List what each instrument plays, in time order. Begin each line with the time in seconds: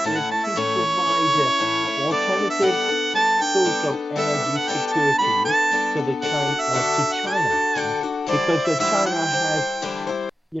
0.04 twelve-string acoustic guitar A2 E3 A3 C#4 E4, harmonica A5
0.17 harmonica F#5
0.30 twelve-string acoustic guitar A3 C#4 E4, harmonica A5
0.45 harmonica E5
0.56 twelve-string acoustic guitar A2 E3 A3 C#4 E4, harmonica C#5
0.82 twelve-string acoustic guitar C#4 E4
1.07 twelve-string acoustic guitar E3 A3 C#4 E4
1.33 twelve-string acoustic guitar A3 C#4 E4
1.59 twelve-string acoustic guitar A2 E3 A3 C#4 E4
1.84 twelve-string acoustic guitar A3 C#4 E4
2.10 twelve-string acoustic guitar G3 B3 D4 A4, harmonica D5
2.36 twelve-string acoustic guitar B3 D4 A4
2.50 harmonica E5
2.61 twelve-string acoustic guitar G3 B3 D4 A4, harmonica F#5
2.88 twelve-string acoustic guitar B3 D4 A4
3.13 twelve-string acoustic guitar G3 B3 D4 A4, harmonica A5
3.39 twelve-string acoustic guitar B3 D4 A4, harmonica G5
3.64 twelve-string acoustic guitar G3 B3 D4 A4
3.90 twelve-string acoustic guitar B3 D4 A4
4.16 twelve-string acoustic guitar G3 B3 D4 A4, harmonica E5
4.43 twelve-string acoustic guitar D4 A4
4.57 harmonica F#5
4.68 twelve-string acoustic guitar G3 B3 D4 A4, harmonica G5
4.87 harmonica G5
4.92 twelve-string acoustic guitar B3 A4, harmonica A5
4.97 twelve-string acoustic guitar D4
5.18 twelve-string acoustic guitar G3 B3 D4, harmonica B5
5.23 twelve-string acoustic guitar A4
5.45 twelve-string acoustic guitar B3 D4 A4, harmonica A5
5.71 twelve-string acoustic guitar G3 B3 D4 A4
5.97 twelve-string acoustic guitar B3 D4 A4
6.21 twelve-string acoustic guitar D3 D4 F#4 A4, harmonica F#5
6.48 twelve-string acoustic guitar D4 F#4 A4
6.61 harmonica E5
6.73 twelve-string acoustic guitar D3 D4 F#4 A4
6.98 twelve-string acoustic guitar D4 F#4 A4
7.12 harmonica F#5
7.24 twelve-string acoustic guitar D3 D4 F#4 A4, harmonica A5
7.50 twelve-string acoustic guitar D4 F#4 A4
7.75 twelve-string acoustic guitar D3 D4 F#4 A4
7.80 harmonica G5
8.01 twelve-string acoustic guitar D4 F#4 A4
8.27 twelve-string acoustic guitar D3 E3 G3 E4 C5, harmonica D5
8.53 twelve-string acoustic guitar G3 E4 C5
8.67 harmonica E5
8.79 twelve-string acoustic guitar D3 E3 G3 E4 C5, harmonica E5
9.05 twelve-string acoustic guitar G3 E4 C5, harmonica G5
9.30 twelve-string acoustic guitar D3 G3 E4 C5
9.56 twelve-string acoustic guitar G3 E4 C5
9.82 twelve-string acoustic guitar D3 E3 G3 E4 C5
10.07 twelve-string acoustic guitar G3 E4 C5